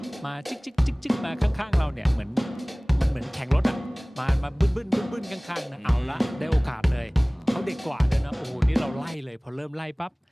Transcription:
0.03 closed hi-hat
0.13 closed hi-hat
0.45 closed hi-hat
0.78 kick, closed hi-hat
1.09 cross-stick, snare, closed hi-hat
1.41 kick, closed hi-hat
1.73 kick, closed hi-hat
2.05 kick, closed hi-hat
2.37 cross-stick, snare, closed hi-hat
2.59 closed hi-hat
2.68 closed hi-hat
2.89 kick, closed hi-hat
3.01 kick, closed hi-hat
3.21 snare
3.34 closed hi-hat
3.51 kick
3.65 cross-stick, snare, closed hi-hat
3.96 closed hi-hat
4.16 closed hi-hat
4.29 kick, closed hi-hat
4.61 kick, closed hi-hat
4.92 cross-stick, snare, closed hi-hat
5.23 open hi-hat
5.44 closed hi-hat
5.56 closed hi-hat
5.89 kick, closed hi-hat
6.20 cross-stick, snare, closed hi-hat
6.52 kick, closed hi-hat
6.84 kick, closed hi-hat
7.16 kick, closed hi-hat
7.47 cross-stick, snare, closed hi-hat
7.69 closed hi-hat
7.79 closed hi-hat
8.00 kick, closed hi-hat
8.11 kick, closed hi-hat
8.32 snare
8.44 closed hi-hat
8.62 kick
8.76 cross-stick, snare, closed hi-hat
9.07 closed hi-hat

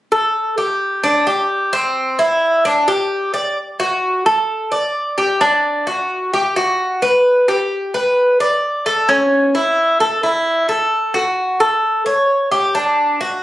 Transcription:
0.12 A4
0.58 G4
1.04 D4
1.27 G4
1.73 C4
2.19 E4
2.65 D4
2.88 G4
3.34 D5
3.80 F#4
4.26 A4
4.72 D5
5.18 G4
5.41 D4
5.87 F#4
6.33 G4
6.56 F#4
7.02 B4
7.48 G4
7.94 B4
8.40 D5
8.86 A4
9.09 C#4
9.55 E4
10.00 A4
10.23 E4
10.69 A4
11.14 F#4
11.60 A4
12.06 C#5
12.51 G4
12.75 D4
13.21 F#4

